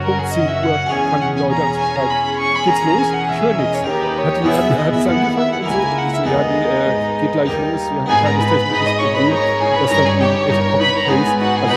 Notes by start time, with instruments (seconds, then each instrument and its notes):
Already playing: double bass section F#1, harpsichord F#2 C#4 F#4 A#4, cello section F#2, viola section C#4, violin section F#4 A#4
0.03 violin A#4
0.18 violin G#4
0.32 violin D#5
0.48 violin E5
0.63 violin F#5
0.86 harpsichord C#4 G#4 C#5
0.91 double bass section E1, harpsichord E2, cello section E2, violin section G#4 C#5, violin G#5
1.21 violin F#5
1.37 violin G#5
1.50 violin A#5
1.80 violin G#5
1.96 violin A#5
2.10 violin B5
2.39 violin C#6
2.55 violin B5
2.64 harpsichord C#4 G#4 A#4
2.69 viola section C#4, violin section A#4, violin A#5
2.98 violin G#5
3.13 violin F#5
3.28 violin E5
3.58 violin D#5
3.73 violin C#5
3.83 harpsichord D#4 G4 A#4
3.87 cello section D#2, harpsichord D#2, double bass section D#2, viola section D#4, violin section G4, violin A#4
4.03 violin B4
4.18 violin C#5
4.42 cello section E2, harpsichord B3 E4 G#4, viola section B3
4.46 double bass section E1, harpsichord E2, violin section E4 G#4, violin E5
4.77 violin D#5
4.92 violin E5
5.06 cello section D#2, harpsichord D#2, double bass section D#2, violin F#5
5.37 violin E5
5.52 violin F#5
5.62 harpsichord A#3 E4 A#4
5.66 cello section C#2, harpsichord C#2, double bass section C#2, viola section A#3, violin section E4 A#4, violin G#5
5.97 violin F#5
6.13 violin E5
6.23 viola section G#3, harpsichord B3 D#4 G#4
6.28 harpsichord D#2, cello section D#2, double bass section D#2, violin section D#4 B4, violin D#5
6.88 double bass section G#1, harpsichord G#2, cello section G#2
7.45 cello section D#2, viola section G3, harpsichord A#3 D#4 G4
7.50 harpsichord D#2, double bass section D#2, violin section D#4 A#4
8.06 cello section G#2, harpsichord B3 D#4 G#4, violin section G#5
8.10 double bass section G#1, harpsichord G#2, viola section D#4, violin G#4, violin section B4
8.25 violin A#4, violin section A#5
8.40 viola section D#4, violin B4, violin section B5
8.70 double bass section G#1, cello section G#2, harpsichord G#2, viola section D#4, violin section D#5
8.86 violin D#5, violin section D#6
8.99 viola section D#4, violin C#5, violin section C#6
9.15 violin B4, violin section B5
9.30 double bass section G#1, cello section G#2, harpsichord G#2, viola section D#4, violin A#4, violin section C#5 A#5
9.60 viola section D#4, violin G#4, violin section G#5
9.75 violin B4, violin section B5
9.85 harpsichord C#4 D#4 A#4
9.89 double bass section G1, cello section G2, harpsichord G2, viola section D#4, violin A#4, violin section A#5
10.05 violin G#4, violin section G#5
10.19 viola section D#4, violin G4, violin section G5
10.49 double bass section G1, harpsichord G2, cello section G2, viola section D#4, violin A#4, violin section A#5
10.79 viola section D#4, violin B4, violin section B5
10.95 violin A#4, violin section A#5
11.05 harpsichord B3 D#4 G#4, viola section D#4
11.10 double bass section G#1, harpsichord G#2, cello section G#2, violin G#4, violin section B4 G#5
11.39 viola section D#4, violin F#4, violin section F#5
11.55 violin G#4, violin section G#5
11.65 harpsichord B3 D#4 F#4, viola section D#4, violin section D#5
11.69 double bass section B1, harpsichord B2, cello section B2, violin B4, violin section B5